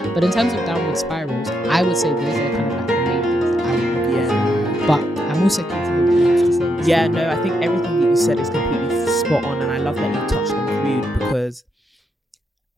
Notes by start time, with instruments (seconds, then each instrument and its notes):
Already playing: nylon-string guitar C#5
0.04 nylon-string guitar F#3 A#4, muted nylon-string guitar stroke
0.22 nylon-string guitar C#3 A#3 D#5
0.26 nylon-string guitar F#3 A#3 C#4 F#4
0.30 nylon-string guitar C#3 F#3 A#3 C#4 F#4
0.35 nylon-string guitar C#3 F#3 A#3 C#4 F#4
0.39 nylon-string guitar F#2 C#3 F#3 A#3 C#4 F#4 C#5
0.57 nylon-string guitar C5
0.75 nylon-string guitar F#2 C#3 F#3 A#3 C#4 F#4 A#4
0.92 nylon-string guitar F#3 A#3 C#4 F#4
1.10 nylon-string guitar F#3, muted nylon-string guitar stroke
1.28 nylon-string guitar F#3 A3 A#3 C#4 F#4
1.45 nylon-string guitar A#2 F3 A#3 C#4 F4 C#5
1.64 nylon-string guitar A#3 C5
1.81 nylon-string guitar A#3 C#4 F4 A#4
2.01 nylon-string guitar A4
2.17 nylon-string guitar A#4, muted nylon-string guitar stroke
2.21 nylon-string guitar F3 A#3 C#4 F4
2.25 nylon-string guitar F3 A#3 C#4 F4
2.30 nylon-string guitar F3 A#3 C#4 F4
2.34 nylon-string guitar A#2 F3 A#3 C#4 F4
2.52 nylon-string guitar A2 F3 A#3 C#4 F4
2.70 nylon-string guitar F#2 A#3 C#4 F4
2.87 nylon-string guitar F2 A#2 F3 A#3 C4 F4 A#4
3.06 nylon-string guitar A#3 F#4
3.23 nylon-string guitar F3 A#3 C4 F4
3.41 nylon-string guitar D#4
3.59 nylon-string guitar F4, muted nylon-string guitar stroke
3.63 nylon-string guitar A#2 F3 A#3 C4 F4
3.68 nylon-string guitar A#2 F3 A#3 C4 F4
3.72 nylon-string guitar A#2 F3 A#3 C4 F4
3.77 nylon-string guitar F2 A#2 F3 A#3 C4 F4
3.93 nylon-string guitar F2 F3 A#3 C4 F4
4.12 nylon-string guitar F#2 F3 A#3 C4 F4
4.29 nylon-string guitar G#2 D#3 G#3 C4 D#4 G#4
4.46 nylon-string guitar D#3 F4
4.65 nylon-string guitar G#3 C4 D#4 G#4
4.73 nylon-string guitar D#3 G#3 C4 D#4 G#4
4.78 nylon-string guitar D#3 G#3 C4 D#4 G#4
4.82 nylon-string guitar G#2 D#3 G#3 C4 D#4 G#4
5.00 nylon-string guitar C4, muted nylon-string guitar stroke
5.16 nylon-string guitar D#3 G#3 C4 D4 D#4 G#4
5.34 nylon-string guitar G#3 C4 D#4 G#4
5.53 nylon-string guitar D#3
5.70 nylon-string guitar F2 C3 F3 A3 C4 F4
5.88 nylon-string guitar F3
6.06 nylon-string guitar F3 A3 C4 F4
6.11 nylon-string guitar C3 F3 A3 C4 F4
6.15 nylon-string guitar C3 F3 A3 C4 F4
6.20 nylon-string guitar C3 F3 A3 C4 F4
6.24 nylon-string guitar F2 C3 F3 A3 C4 F4
6.43 nylon-string guitar C4, muted nylon-string guitar stroke
6.60 nylon-string guitar F3 A3 C4 F4
6.78 nylon-string guitar F#2 F3 A3 C4 F4
6.95 nylon-string guitar A2
7.13 nylon-string guitar A#2 F3 A#3 C#4 F4
7.31 nylon-string guitar F3 A#3 C#4 F4 A4
7.48 nylon-string guitar F3 A#3 C#4 F4 F#4
7.66 nylon-string guitar A#3 C#4 E4 F4
7.84 nylon-string guitar F3 F4, muted nylon-string guitar stroke
8.01 nylon-string guitar A#3 C#4 F4
8.20 nylon-string guitar A2
8.36 nylon-string guitar F#2 A4
8.54 nylon-string guitar F2 A#2 F3 A#3 C4 F4 A#4
8.72 nylon-string guitar F3 A#3 C4 C#4 F4
8.90 nylon-string guitar F3 A#3 C4 F4
9.07 nylon-string guitar F3 A#3 C4 F4 A#4
9.25 nylon-string guitar A#3 C5, muted nylon-string guitar stroke
9.43 nylon-string guitar F3 A#3 C4 F4 A#4
9.61 nylon-string guitar F2 A4
9.78 nylon-string guitar F#2 F#4
9.96 nylon-string guitar G#2 D#3 G#3 C4 D#4 F4 G#4
10.14 nylon-string guitar D#3 G#3 C4 D#4 G4 G#4
10.32 nylon-string guitar A#4, muted nylon-string guitar stroke
10.49 nylon-string guitar G#3 C4 D#4 G#4
10.66 nylon-string guitar G#2 D#3 G#3 C4 D#4 G#4
10.85 nylon-string guitar G#3 C4 D#4 G#4
11.03 nylon-string guitar G#2 D5, muted nylon-string guitar stroke
11.20 nylon-string guitar G2 G#3 C4 D#4 G#4 C5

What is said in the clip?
But in terms of downward spirals, I would say those are kind of like the main things that I would look out for. But I'm also keen to hear what you have to say. Ms. Yeah, Courtney. no, I think everything that you said is completely f- spot on. And I love that you touched on food because